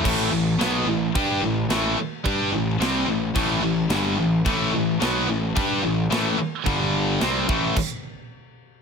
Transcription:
<<
  \new Staff \with { instrumentName = "Distorted electric guitar" } { \clef bass \time 4/4 \key a \minor \tempo 4 = 109 <a, e a>8 <a, e>8 <b, fis b>8 <a, e>8 <g d' g'>8 <a, e>8 <a, e a>8 r8 | <g d' g'>8 <a, e>8 <c g c'>8 <a, e>8 <a, e a>8 <a, e>8 <g, d g>8 <a, e>8 | <a, e a>8 <a, e>8 <b, fis b>8 <a, e>8 <g d' g'>8 <a, e>8 <a, e a>8 r8 | <g, d g>4 <c g c'>8 <a, e a>8 r2 | }
  \new Staff \with { instrumentName = "Distorted electric guitar" } { \clef bass \time 4/4 \key a \minor <a, e a>8 <a, e>8 <b, fis b>8 <a, e>8 <g d' g'>8 <a, e>8 <a, e a>8 r8 | <g d' g'>8 <a, e>8 <c g c'>8 <a, e>8 <a, e a>8 <a, e>8 <g, d g>8 <a, e>8 | <a, e a>8 <a, e>8 <b, fis b>8 <a, e>8 <g d' g'>8 <a, e>8 <a, e a>8 r8 | <g, d g>4 <c g c'>8 <a, e a>8 r2 | }
  \new Staff \with { instrumentName = "Distorted electric guitar" } { \clef bass \time 4/4 \key a \minor <a, e a>8 <a, e>8 <b, fis b>8 <a, e>8 <g d' g'>8 <a, e>8 <a, e a>8 r8 | <g d' g'>8 <a, e>8 <c g c'>8 <a, e>8 <a, e a>8 <a, e>8 <g, d g>8 <a, e>8 | <a, e a>8 <a, e>8 <b, fis b>8 <a, e>8 <g d' g'>8 <a, e>8 <a, e a>8 r8 | <g, d g>4 <c g c'>8 <a, e a>8 r2 | }
  \new Staff \with { instrumentName = "Picked electric bass" } { \clef bass \time 4/4 \key a \minor a,,8 a,,8 b,,8 a,,8 g,8 a,,8 a,,8 r8 | g,8 a,,8 c,8 a,,8 a,,8 a,,8 g,,8 a,,8 | a,,8 a,,8 b,,8 a,,8 g,8 a,,8 a,,8 r8 | g,,4 c,8 a,,8 r2 | }
  \new DrumStaff \with { instrumentName = "Drums" } \drummode { \time 4/4 <cymc bd>4 <cymc sn>4 <cymc bd>4 <cymc sn>4 | <cymc bd>4 <cymc sn>4 <cymc bd>4 <cymc sn>4 | <cymc bd>4 <cymc sn>4 <cymc bd>4 <cymc sn>4 | <cymc bd>4 <cymc sn>8 bd8 <cymc bd>4 r4 | }
>>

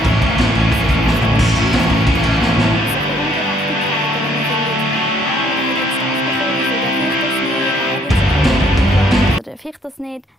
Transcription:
<<
  \new Staff \with { instrumentName = "Distorted electric guitar" } { \time 4/4 \key g \lydian \tempo 4 = 179 <a, e a cis' e'>8 <a, e a cis' e'>8 <a, e a cis' e'>8 <a, e a cis' e'>8 <a, e a cis' e'>8 <a, e a cis' e'>8 <a, e a cis' e'>8 <a, e a cis' e'>8 | <a, e a cis' e'>8 <a, e a cis' e'>8 <a, e a cis' e'>8 <a, e a cis' e'>8 <a, e a cis' e'>8 <a, e a cis' e'>8 <a, e a cis' e'>8 <a, e a cis' e'>8 | <g, d g b d'>4. <g, d g b d'>4. <g, d g b d'>8 <d fis a d'>8~ | <d fis a d'>4 <d fis a d'>4. <d fis a d'>4 <c g c' e'>8~ |
<c g c' e'>4 <c g c' e'>4. <c g c' e'>4 <c g c' e'>8~ | <c g c' e'>4 <c g c' e'>4. <c g c' e'>4 r8 | <g, d g b d'>4. <g, d g b d'>4. <g, d g b d'>8 <d fis a d'>8 | }
  \new Staff \with { instrumentName = "Picked electric bass" } { \clef bass \time 4/4 \key g \lydian a,,8 a,,8 a,,8 a,,8 a,,8 a,,8 a,,8 a,,8 | a,,8 a,,8 a,,8 a,,8 a,,8 a,,8 a,,8 a,,8 | r1 | r1 |
r1 | r1 | g,,8 d,8 g,,8 g,,8 g,,8 g,8 g,,8 d,8 | }
  \new DrumStaff \with { instrumentName = "Drums" } \drummode { \time 4/4 <cymc bd>8 <cymc bd>8 <cymc sn>8 cymc8 <cymc bd>8 <cymc bd>8 sn8 tomfh8 | <cymc bd>8 cymc8 <cymc sn>8 <cymc bd>8 <cymc bd>8 cymc8 sn8 sn8 | r4 r4 r4 r4 | r4 r4 r4 r4 |
r4 r4 r4 r4 | r4 r4 r4 r4 | <cymc bd>4 <cymc sn>8 bd8 <cymc bd>4 <cymc sn>8 bd8 | }
>>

